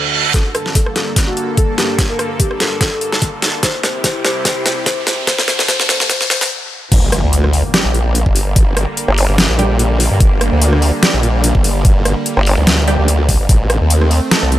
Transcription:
Already playing: D2 D3 F#4 A4 D5, reverse cymbal
0.34 G2 D3 A#3 A4, kick, snare, closed hi-hat, riser
0.55 A4, cross-stick, closed hi-hat
0.66 snare
0.75 A4, kick, closed hi-hat
0.86 cross-stick
0.96 A4, snare, closed hi-hat
1.16 kick, snare, closed hi-hat
1.27 F#4
1.37 closed hi-hat
1.57 A4, kick, closed hi-hat
1.78 G4, snare, closed hi-hat
1.99 kick, snare, closed hi-hat
2.10 A#4
2.19 cross-stick, closed hi-hat
2.40 G4, kick, closed hi-hat
2.51 cross-stick
2.60 A4, snare, closed hi-hat
2.81 A4, kick, snare, closed hi-hat
3.01 closed hi-hat
3.12 snare
3.22 kick, closed hi-hat
3.42 snare, closed hi-hat
3.63 C2 C3 E4 G4 C5, kick, snare, closed hi-hat
3.83 C5, snare, closed hi-hat
4.04 C5, kick, snare, closed hi-hat
4.24 C5, snare, closed hi-hat
4.45 C5, kick, snare, closed hi-hat
4.66 C5, snare, closed hi-hat
4.86 C5, kick, snare, closed hi-hat
5.07 C5, snare, closed hi-hat
5.27 D2 D3 F#4 A4 C5, kick, snare, closed hi-hat
5.38 snare
5.48 C5, snare, closed hi-hat
5.59 snare
5.68 C5, kick, snare, closed hi-hat
5.80 snare
5.89 C5, snare, closed hi-hat
6.00 snare
6.09 C5, kick, snare, closed hi-hat
6.21 snare
6.30 C5, snare, closed hi-hat
6.41 snare
6.92 G1 D3 G3 A#3, kick, closed hi-hat, crash, impact
7.12 cross-stick, closed hi-hat
7.23 D2
7.33 closed hi-hat
7.44 cross-stick
7.53 open hi-hat
7.74 G3 D4 G4, snare, closed hi-hat
7.85 A#1
7.94 closed hi-hat
8.15 closed hi-hat
8.26 G1, kick
8.36 open hi-hat
8.56 G1, kick, closed hi-hat
8.77 cross-stick, closed hi-hat
8.97 closed hi-hat
9.08 G1, cross-stick
9.18 open hi-hat
9.29 G1
9.38 snare, closed hi-hat
9.49 A#1
9.59 G3 D4 G4, closed hi-hat
9.79 closed hi-hat
10.00 open hi-hat
10.11 G2
10.20 G1, kick, closed hi-hat
10.41 cross-stick, closed hi-hat
10.52 D2
10.62 closed hi-hat
10.73 cross-stick
10.82 open hi-hat
11.03 G3 D4 G4, snare, closed hi-hat
11.14 A#1
11.23 closed hi-hat
11.44 closed hi-hat
11.55 G1, kick
11.64 open hi-hat
11.85 G1, kick, closed hi-hat
12.05 cross-stick, closed hi-hat
12.26 closed hi-hat
12.37 G1, cross-stick
12.46 open hi-hat
12.58 D2
12.67 snare, closed hi-hat
12.88 G3 D4 G4, closed hi-hat
12.99 D2
13.08 closed hi-hat
13.29 kick, open hi-hat
13.40 G1
13.49 A1 D#3 A3 C4, kick, closed hi-hat
13.70 cross-stick, closed hi-hat
13.81 D#2
13.90 closed hi-hat
14.01 cross-stick
14.11 open hi-hat
14.31 A3 D#4 A4, snare, closed hi-hat
14.43 C2
14.52 closed hi-hat

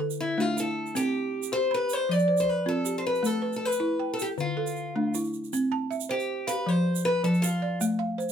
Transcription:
Already playing: D3
0.00 A4
0.10 shaker
0.20 E4
0.38 A3 D4 F4
0.57 E4 A4, shaker
0.86 shaker
0.95 C4 G4, shaker
1.43 shaker
1.52 G4 C5
1.71 B4 B5
1.89 C5, shaker
2.09 F3 D5
2.19 shaker
2.28 C5
2.37 C5, shaker
2.49 B4
2.66 C4 F4 A4
2.85 G4, shaker
2.98 C5
3.06 B4
3.15 shaker
3.23 A3 A4, shaker
3.42 B4
3.53 A4, shaker
3.65 B4
3.72 shaker
3.80 E4
4.00 G5
4.14 A4
4.19 G4, shaker
4.38 D3 F4, shaker
4.57 A4
4.67 shaker
4.76 shaker
4.96 A3 D4
5.14 E4, shaker
5.33 shaker
5.44 shaker
5.53 C4, shaker
5.72 A5
5.91 E5, shaker
6.00 shaker
6.09 G4 C5
6.20 shaker
6.47 B4 F5, shaker
6.66 F3 C5
6.95 shaker
7.05 B4
7.24 F3 A4, shaker
7.34 shaker
7.42 F4, shaker
7.62 D5
7.81 A3, shaker
7.99 F5
8.18 C5, shaker

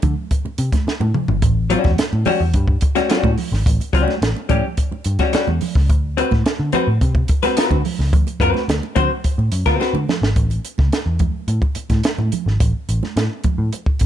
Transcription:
0.02 D3, kick, closed hi-hat, high conga, low conga
0.31 kick, closed hi-hat
0.45 muted picked electric bass stroke, muted conga
0.58 C3, closed hi-hat
0.72 kick, snare, closed hi-hat, high conga
0.87 muted picked electric bass stroke, snare, muted conga
1.00 A2, high tom, high conga
1.14 mid tom, low conga
1.28 G#1, floor tom
1.42 A1, kick, closed hi-hat
1.70 G3 C#4 F#4, closed hi-hat
1.84 E2, kick, snare, high conga
1.98 muted picked electric bass stroke, snare, closed hi-hat, muted conga
2.13 A2, muted conga
2.25 G3 C#4 F#4, open hi-hat, high conga, low conga
2.41 E2
2.54 G2, kick, closed hi-hat
2.68 kick
2.81 kick, closed hi-hat
2.95 G3 C#4 F#4, snare, closed hi-hat, high conga
3.09 G3 C#4 F#4, snare, closed hi-hat, muted conga
3.23 A2, kick, muted conga, high conga
3.38 open hi-hat, low conga
3.52 G#1, snare
3.66 A1, kick, closed hi-hat, muted conga
3.80 closed hi-hat, muted conga
3.93 C#2 G3 C#4 F#4, kick, closed hi-hat
4.08 snare, high conga
4.22 A1, snare, closed hi-hat
4.36 muted conga
4.49 A2 G3 C#4 G4, kick, closed hi-hat, high conga, low conga
4.77 kick, closed hi-hat
4.92 muted picked electric bass stroke, muted conga
5.04 G2, closed hi-hat
5.19 G3 C#4 F#4, kick, snare, closed hi-hat, high conga
5.33 G3 C#4 F#4, muted picked electric bass stroke, snare, closed hi-hat
5.48 E2, high conga
5.61 open hi-hat, low conga
5.75 C#2, kick, snare
5.90 D2, kick, closed hi-hat
6.17 C4 F#4 B4, closed hi-hat
6.31 A2, kick, snare, high conga
6.46 muted picked electric bass stroke, snare, closed hi-hat, muted conga
6.59 D3
6.72 C4 F#4 B4, closed hi-hat, high conga, low conga
6.87 A2
7.01 C3, kick, closed hi-hat
7.15 kick, muted conga
7.28 kick, closed hi-hat
7.43 C4 F#4 B4, snare, closed hi-hat, high conga
7.57 C4 F#4 B4, snare, closed hi-hat, muted conga
7.71 D3, kick, muted conga, high conga
7.85 open hi-hat, low conga
7.99 C#2, snare
8.13 D2, kick, closed hi-hat, low conga
8.27 closed hi-hat, muted conga
8.40 F#2 C4 F#4 B4, kick, closed hi-hat
8.54 snare, high conga
8.68 D2, snare, closed hi-hat, muted conga
8.83 muted conga
8.95 D3 C4 F#4 C5, kick, closed hi-hat, high conga, low conga
9.24 kick, closed hi-hat
9.38 A2, muted conga
9.52 F#2, closed hi-hat
9.66 D2 C4 F#4 B4, kick, snare, closed hi-hat, high conga
9.80 C4 F#4 B4, snare, muted conga
9.94 D3, muted conga, high conga
10.09 snare, low conga
10.22 G#1, snare
10.36 A1, kick, closed hi-hat
10.50 closed hi-hat, muted conga
10.65 closed hi-hat
10.78 C#2, kick, snare, high conga
10.92 snare, closed hi-hat
11.06 E2
11.19 kick, closed hi-hat, high conga, low conga
11.48 A2, closed hi-hat, muted conga
11.62 kick, muted conga
11.75 muted picked electric bass stroke, closed hi-hat
11.90 A2, kick, snare, closed hi-hat, high conga
12.04 snare, closed hi-hat
12.18 A2, high conga
12.32 closed hi-hat, low conga
12.46 G#1, snare
12.60 A1, kick, closed hi-hat, muted conga
12.89 A1, closed hi-hat
13.03 snare, high conga
13.16 A2, snare, closed hi-hat
13.44 muted picked electric bass stroke, kick, closed hi-hat, high conga, low conga
13.58 A2
13.73 closed hi-hat, muted conga
13.86 kick
13.99 A1, kick, closed hi-hat

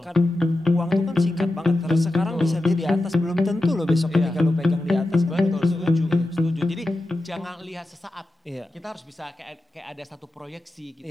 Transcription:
0.16 F3
0.42 E3
0.67 F3
0.92 G3
1.17 F3
1.40 G3
1.66 F3
1.91 E3
2.15 F3
2.41 E3
2.65 F3
2.89 G3
3.14 F3
3.38 G3
3.63 F3
3.89 E3
4.15 F3
4.40 E3
4.65 F3
4.90 G3
5.14 F3
5.39 G3
5.63 F3
5.88 E3
6.12 F3
6.38 E3
6.62 F3
6.87 G3
7.11 F3
7.36 G3
7.61 F3
7.86 E3

